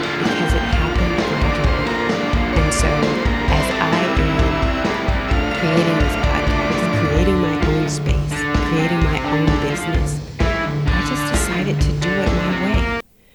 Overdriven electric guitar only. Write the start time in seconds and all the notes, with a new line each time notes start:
0.03 A#2 D3 F3 A#3 F4
0.26 A#2 D3 F3 A#3 F4
0.49 A#2 D3 F3 A#3 F4
0.71 A#2 D3 F3 A#3 F4
0.94 A#2 D3 F3 A#3 F4
1.17 A#2 D3 F3 A#3 F4
1.41 A#2 D3 F3 A#3 F4
1.64 A#2 D3 F3 A#3 F4
1.87 A#2 D3 F3 A#3 F4
2.11 A#2 D3 F3 A#3 F4
2.34 A#2 D3 F3 A#3 F4
2.56 A#2 D3 F3 A#3 F4
2.79 A#2 D3 F3 A#3 F4
3.01 A#2 D3 F3 A#3 F4
3.26 A#2 D3 F3 A#3 F4
3.48 C3 G3 C4 E4
3.70 C3 G3 C4 E4
3.93 C3 G3 C4 E4
4.16 C3 G3 C4 E4
4.40 C3 G3 C4 E4
4.61 C3 G3 C4 E4
4.85 C3 G3 C4 E4
5.06 C3 G3 C4 E4
5.30 D3 F3 A3 D4
5.52 D3 F3 A3 D4
5.76 D3 F3 A3 D4
6.00 D3 F3 A3 D4
6.23 D3 F3 A3 D4
6.47 D3 F3 A3 D4
6.68 D3 F3 A3 D4
6.91 D3 F3 A3 D4
7.14 D3 D4
7.60 F3 F4
7.85 D3
8.08 D3
8.31 D3 D4
8.78 C3 C4
9.25 D3 D4
9.71 F3 F4
9.95 D3
10.40 E3 E4
10.64 D3
10.87 D3 D4
11.34 F3 F4
11.57 D3
11.80 D3
12.02 D3 D4
12.50 C3 C4
12.73 A#3 A#4